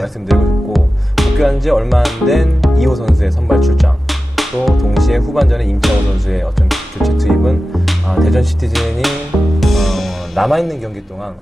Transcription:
0.30 0.57 F1 loud
0.30 0.84 G#3 loud
0.30 0.85 C4 medium
0.30 0.85 F4 medium
0.30 0.85 G#4 loud
0.30 kick loud
0.75 1.14 G1 medium
0.75 kick medium
1.18 2.01 F1 medium
1.18 1.38 G#3 medium
1.18 1.38 C4 medium
1.18 1.38 F4 medium
1.18 1.39 G#4 medium
1.18 kick medium
1.18 cross-stick medium
1.18 snare loud
1.92 kick medium
2.05 cross-stick medium
2.05 snare loud
2.21 2.40 G#3 medium
2.21 2.40 C4 medium
2.21 2.40 F4 medium
2.21 2.40 G#4 medium
2.35 2.61 C2 loud
2.63 2.90 C#2 loud
2.63 3.17 G#3 loud
2.63 3.17 C#4 medium
2.63 3.18 F4 medium
2.63 3.18 G#4 loud
2.63 kick loud
3.08 3.47 D#2 medium
3.08 kick loud
3.50 4.34 C#2 medium
3.50 3.71 G#3 medium
3.50 3.71 C#4 medium
3.50 3.71 F4 medium
3.50 3.71 G#4 medium
3.80 kick medium
4.09 snare medium
4.38 cross-stick medium
4.38 snare loud
4.67 4.94 G1 medium
4.67 4.88 G#3 medium
4.67 4.88 C#4 medium
4.67 4.88 F4 medium
4.67 4.88 G#4 medium
4.67 kick medium
4.96 5.23 G#1 loud
4.96 5.50 A#3 medium
4.96 5.50 C4 medium
4.96 5.50 D#4 medium
4.96 5.51 G#4 loud
4.96 kick loud
5.41 5.80 A#1 medium
5.41 kick medium
5.83 6.67 G#1 medium
5.83 6.04 A#3 medium
5.83 6.04 C4 medium
5.83 6.04 D#4 medium
5.83 6.04 G#4 medium
5.83 kick medium
5.83 cross-stick medium
5.83 snare loud
6.58 kick medium
6.71 cross-stick medium
6.71 snare loud
7.00 7.26 C#2 medium
7.00 7.27 A#3 medium
7.00 7.27 C4 medium
7.00 7.27 D#4 medium
7.00 7.28 G#4 medium
7.29 7.56 D#2 loud
7.29 7.83 G3 loud
7.29 7.83 A#3 medium
7.29 7.83 D#4 medium
7.29 7.84 G4 loud
7.74 8.13 F2 medium
7.88 snare medium
8.17 9.00 D#2 medium
8.17 8.37 G3 medium
8.17 8.37 A#3 medium
8.17 8.37 D#4 medium
8.17 8.38 G4 medium
8.75 snare medium
9.04 cross-stick medium
9.04 snare loud
9.34 9.60 D#2 loud
9.34 9.60 G3 medium
9.34 9.61 A#3 medium
9.34 9.61 D#4 medium
9.34 9.61 G4 medium
9.62 9.90 F1 loud
9.62 9.85 G#3 medium
9.62 9.85 C4 medium
9.62 9.85 F4 medium
9.62 9.85 G#4 loud
9.62 kick loud
9.62 crash medium

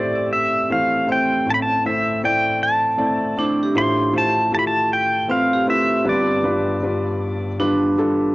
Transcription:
0.00 1.43 A1 medium
0.00 1.43 A2 medium
0.00 0.70 A3 medium
0.00 0.70 C4 medium
0.00 1.07 C4 medium
0.00 1.08 E4 medium
0.00 1.40 G4 medium
0.00 3.79 A4 medium
0.00 0.70 C5 medium
0.00 0.33 D5 medium
0.33 0.72 E5 medium
0.70 1.03 E3 medium
0.70 1.02 A3 medium
0.70 1.03 C4 medium
0.70 1.03 C5 medium
0.70 1.11 F5 medium
1.07 1.72 A3 medium
1.07 1.73 C4 medium
1.07 3.10 C4 medium
1.07 1.73 E4 medium
1.07 1.73 C5 medium
1.12 1.50 G5 medium
1.46 3.72 A1 medium
1.46 3.72 A2 medium
1.50 1.54 A5 medium
1.50 1.61 B5 medium
1.62 1.84 A5 medium
1.85 2.18 A3 medium
1.85 2.18 C4 medium
1.85 2.18 E4 medium
1.85 2.18 C5 medium
1.85 2.21 E5 medium
2.23 2.88 A3 medium
2.23 2.88 C4 medium
2.23 2.88 E4 medium
2.23 2.89 D5 medium
2.23 2.64 G5 medium
2.63 3.45 A5 medium
2.98 3.31 A3 medium
2.98 3.32 C4 medium
2.98 3.32 E4 medium
2.98 3.32 D5 medium
3.37 3.74 A3 medium
3.37 3.76 C4 medium
3.37 4.11 D4 medium
3.37 3.73 E4 medium
3.37 3.74 C5 medium
3.63 4.33 G4 soft
3.75 6.02 A1 medium
3.75 6.01 A2 medium
3.75 4.08 A3 medium
3.75 4.08 E4 medium
3.75 4.08 F4 medium
3.75 4.08 C5 medium
3.75 4.17 C6 loud
4.12 4.46 A3 medium
4.12 4.46 E4 medium
4.12 4.46 F4 medium
4.12 4.47 C5 medium
4.18 4.52 A5 medium
4.52 5.17 A3 medium
4.52 5.18 E4 medium
4.52 5.17 F4 medium
4.52 5.17 G4 medium
4.52 4.58 A5 loud
4.59 4.66 B5 medium
4.67 4.92 A5 loud
4.93 5.32 G5 loud
5.28 5.61 A3 medium
5.28 5.62 C4 medium
5.28 6.41 C4 medium
5.28 5.62 F4 medium
5.28 5.62 B4 medium
5.28 5.66 F5 loud
5.53 6.62 G4 medium
5.67 6.06 A3 medium
5.67 6.06 E4 medium
5.67 6.03 F4 medium
5.67 6.04 B4 medium
5.67 6.08 E5 medium
6.04 8.32 G1 medium
6.04 8.32 G2 medium
6.04 6.38 G3 medium
6.04 6.38 D4 medium
6.04 6.38 F4 medium
6.04 6.38 B4 medium
6.09 7.57 D5 medium
6.43 6.77 G3 medium
6.43 6.77 D4 medium
6.43 6.77 F4 medium
6.43 6.77 B4 medium
6.82 7.48 G3 medium
6.82 7.47 D4 medium
6.82 7.48 F4 medium
6.82 7.48 B4 medium
7.60 7.92 G3 medium
7.60 7.92 D4 medium
7.60 8.35 D4 medium
7.60 7.93 F4 medium
7.60 7.92 B4 medium
7.98 8.35 G3 medium
7.98 8.35 D4 medium
7.98 8.35 F4 medium
7.98 8.35 A4 medium

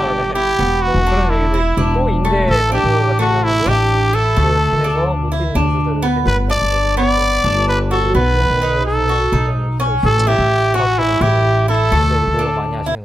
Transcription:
0.00 0.55 G1 medium
0.00 0.34 D4 medium
0.00 0.34 G4 medium
0.34 0.58 E4 medium
0.34 0.84 G4 medium
0.59 0.92 E1 medium
0.59 1.05 B3 medium
0.82 1.31 F#4 medium
0.94 1.73 E1 medium
1.07 1.52 D4 medium
1.30 2.01 E4 medium
1.54 1.77 E4 medium
1.77 2.44 E1 medium
1.77 2.23 D4 medium
2.25 2.70 A3 medium
2.48 2.82 A1 medium
2.48 2.71 A4 medium
2.72 3.18 D4 medium
2.72 3.17 G4 medium
2.83 3.62 A1 medium
3.19 3.65 A3 medium
3.19 3.45 F#4 medium
3.44 3.70 E4 medium
3.66 4.33 A1 medium
3.66 4.12 D4 medium
3.66 4.16 G4 medium
4.13 4.36 E4 medium
4.13 5.09 A4 medium
4.37 4.71 D2 medium
4.37 4.83 A3 medium
4.72 5.51 D2 medium
4.84 5.30 D4 medium
5.32 5.55 E4 medium
5.55 6.22 D2 medium
5.55 6.01 D4 medium
6.02 6.48 B3 medium
6.25 6.59 G1 medium
6.25 6.37 B4 medium
6.50 6.95 D4 medium
6.50 6.94 D5 medium
6.61 7.40 G1 medium
6.97 7.43 B3 medium
6.97 7.64 D5 loud
7.44 8.11 G1 medium
7.44 7.90 D4 medium
7.69 7.79 B4 medium
7.91 8.14 F#4 medium
7.91 8.13 A4 medium
8.14 8.48 B1 medium
8.14 8.60 B3 medium
8.14 8.82 B4 medium
8.50 9.28 B1 medium
8.62 9.07 D#4 medium
8.86 9.53 A4 medium
9.09 9.32 F#4 medium
9.32 9.99 B1 medium
9.32 9.78 D#4 medium
9.80 10.25 C#4 medium
10.03 10.37 A1 medium
10.03 10.29 A4 loud
10.27 10.73 E4 medium
10.27 10.76 G4 loud
10.38 11.17 A1 medium
10.74 11.20 C#4 medium
10.74 11.00 F#4 medium
10.99 11.23 E4 medium
11.20 11.88 A1 medium
11.20 11.67 E4 medium
11.20 11.69 G4 medium
11.68 11.91 E4 medium
11.68 12.59 A4 medium
11.91 12.25 D2 medium
11.91 12.38 A3 medium
12.27 12.95 D2 medium
12.39 12.85 D4 medium
12.86 12.95 E4 medium

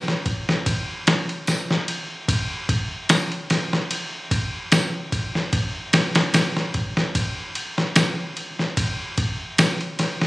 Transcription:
0.08 snare medium
0.26 kick loud
0.26 ride medium
0.49 snare medium
0.66 kick loud
0.66 ride medium
1.07 snare loud
1.07 ride medium
1.29 ride soft
1.47 snare soft
1.47 ride medium
1.47 tambourine medium
1.71 snare soft
1.88 ride medium
2.28 kick loud
2.28 ride medium
2.69 kick medium
2.69 ride medium
3.09 snare loud
3.09 ride medium
3.09 tambourine medium
3.32 ride soft
3.50 snare medium
3.50 ride medium
3.73 snare soft
3.91 ride medium
4.31 kick medium
4.31 ride medium
4.72 snare loud
4.72 ride medium
4.72 tambourine medium
5.12 kick medium
5.12 ride medium
5.35 snare soft
5.53 kick loud
5.53 ride medium
5.93 snare loud
5.93 ride medium
6.15 snare loud
6.15 ride medium
6.34 snare loud
6.34 ride medium
6.34 tambourine medium
6.57 snare medium
6.74 kick loud
6.74 ride medium
6.97 snare medium
7.15 kick loud
7.15 ride medium
7.55 ride medium
7.78 snare soft
7.96 snare loud
7.96 ride medium
7.96 tambourine medium
8.37 ride medium
8.59 snare soft
8.77 kick loud
8.77 ride medium
9.18 kick loud
9.18 ride medium
9.58 snare loud
9.58 ride loud
9.58 tambourine medium
9.81 ride soft
9.99 snare medium
9.99 ride medium
10.21 snare soft

